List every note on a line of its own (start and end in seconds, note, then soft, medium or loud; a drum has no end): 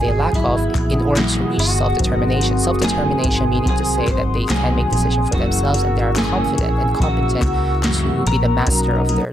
0.00 0.25 G#1 loud
0.00 0.33 B3 soft
0.00 2.02 B3 medium
0.00 0.34 D#4 soft
0.00 2.00 D#4 medium
0.00 2.01 F#4 medium
0.00 0.33 G#4 medium
0.00 0.37 G#4 loud
0.00 2.02 G#4 medium
0.00 5.29 G#4 medium
0.00 0.82 D#5 medium
0.00 5.29 F#5 medium
0.00 5.29 D#6 medium
0.33 0.66 G#1 medium
0.33 0.75 F#3 medium
0.33 0.75 B3 medium
0.33 1.63 E4 medium
0.33 0.72 G#4 medium
0.33 kick loud
0.33 closed hi-hat medium
0.73 1.41 A#1 medium
0.73 1.15 B3 soft
0.73 1.16 G#4 medium
0.73 kick loud
0.73 clap medium
0.73 closed hi-hat medium
1.15 1.57 E3 medium
1.15 1.58 F#3 medium
1.15 1.58 B3 medium
1.15 1.56 G#4 medium
1.15 snare loud
1.15 clap medium
1.15 closed hi-hat medium
1.57 1.91 G1 medium
1.57 2.00 B3 soft
1.57 1.99 D#4 soft
1.57 2.84 F#4 medium
1.57 2.00 G#4 medium
1.57 closed hi-hat medium
1.99 2.62 G#1 loud
1.99 2.41 G#2 medium
1.99 2.41 D#3 medium
1.99 2.40 F#3 medium
1.99 2.66 C4 medium
1.99 2.40 C4 medium
1.99 2.66 D#4 medium
1.99 2.38 D#4 medium
1.99 2.66 F#4 medium
1.99 2.67 A#4 medium
1.99 5.30 C6 medium
1.99 kick loud
1.99 closed hi-hat medium
2.40 2.82 F#3 soft
2.40 2.82 C4 medium
2.40 2.82 D#4 medium
2.40 closed hi-hat medium
2.62 3.12 F#1 medium
2.82 3.24 G#2 medium
2.82 3.24 D#3 medium
2.82 3.25 F#3 medium
2.82 4.15 C4 medium
2.82 3.24 C4 medium
2.82 4.15 D#4 medium
2.82 3.23 D#4 medium
2.82 4.16 F#4 medium
2.82 3.67 G#4 loud
2.82 4.16 A#4 medium
2.82 snare loud
2.82 clap medium
2.82 closed hi-hat medium
3.24 3.58 G#1 loud
3.24 3.65 F#3 soft
3.24 3.66 C4 medium
3.24 3.66 D#4 soft
3.24 kick loud
3.24 closed hi-hat medium
3.65 3.99 C2 medium
3.65 4.07 D#3 medium
3.65 4.08 F#3 medium
3.65 4.07 C4 medium
3.65 4.06 D#4 medium
3.65 4.10 G#4 loud
3.65 kick loud
3.65 closed hi-hat medium
4.07 4.41 G#1 loud
4.07 4.49 F#3 soft
4.07 4.49 C4 soft
4.07 4.50 D#4 soft
4.07 4.21 C5 loud
4.07 kick loud
4.07 clap medium
4.07 closed hi-hat medium
4.49 4.83 C2 loud
4.49 4.91 G#2 medium
4.49 4.92 D#3 medium
4.49 4.92 F#3 medium
4.49 4.91 C4 medium
4.49 4.90 D#4 medium
4.49 5.34 G#4 medium
4.49 snare loud
4.49 clap medium
4.49 closed hi-hat medium
4.91 5.25 A#1 medium
4.91 5.33 F#3 medium
4.91 5.33 C4 medium
4.91 5.33 D#4 medium
4.91 closed hi-hat medium
5.32 5.95 F#1 loud
5.32 5.74 F#2 medium
5.32 5.75 C#3 medium
5.32 5.75 E3 medium
5.32 5.75 A#3 medium
5.32 5.99 C#4 medium
5.32 5.99 E4 medium
5.32 5.74 E4 medium
5.32 6.17 F#4 medium
5.32 5.99 G#4 medium
5.32 8.63 A#4 medium
5.32 6.00 A#4 medium
5.32 9.25 F#5 medium
5.32 8.63 C#6 medium
5.32 8.63 E6 medium
5.32 kick loud
5.32 closed hi-hat medium
5.74 6.16 E3 medium
5.74 6.16 A#3 medium
5.74 6.16 E4 medium
5.74 closed hi-hat medium
5.95 6.45 G#1 medium
6.15 6.58 F#2 medium
6.15 6.58 C#3 medium
6.15 6.58 E3 medium
6.15 6.58 A#3 medium
6.15 7.48 C#4 medium
6.15 7.49 E4 medium
6.15 6.56 E4 medium
6.15 7.49 G#4 medium
6.15 7.01 G#4 loud
6.15 7.50 A#4 medium
6.15 snare loud
6.15 clap medium
6.15 closed hi-hat loud
6.57 6.92 A#1 medium
6.57 6.99 E3 soft
6.57 7.00 A#3 soft
6.57 6.99 E4 medium
6.57 kick medium
6.57 closed hi-hat medium
6.99 7.33 A#1 loud
6.99 7.41 C#3 medium
6.99 7.42 E3 medium
6.99 7.41 A#3 medium
6.99 7.40 E4 medium
6.99 8.27 F#4 medium
6.99 kick loud
6.99 closed hi-hat medium
7.41 8.08 C#2 medium
7.41 7.83 E3 soft
7.41 7.84 A#3 soft
7.41 7.83 E4 medium
7.41 kick medium
7.41 clap medium
7.41 closed hi-hat medium
7.83 8.25 F#2 medium
7.83 8.25 C#3 medium
7.83 8.25 E3 medium
7.83 8.25 A#3 loud
7.83 8.24 E4 medium
7.83 snare loud
7.83 clap medium
7.83 closed hi-hat medium
8.25 8.59 A#1 loud
8.25 8.67 E3 soft
8.25 8.67 A#3 medium
8.25 8.67 E4 medium
8.25 9.25 A#4 loud
8.25 closed hi-hat medium
8.66 9.17 B1 loud
8.66 9.08 B2 medium
8.66 9.09 F#3 medium
8.66 9.07 A#3 medium
8.66 9.25 C#4 medium
8.66 9.25 D#4 medium
8.66 9.07 D#4 medium
8.66 9.25 F#4 medium
8.66 9.25 A#4 medium
8.66 9.25 D#5 medium
8.66 9.25 A#5 medium
8.66 9.25 D#6 medium
8.66 kick loud
8.66 closed hi-hat medium
9.08 9.25 F#3 soft
9.08 9.25 A#3 medium
9.08 9.25 D#4 medium
9.08 closed hi-hat medium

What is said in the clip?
they lack of in order to reach self-determination. Self-determination meaning to say that they can make decision for themselves and they are confident and competent to be the master of their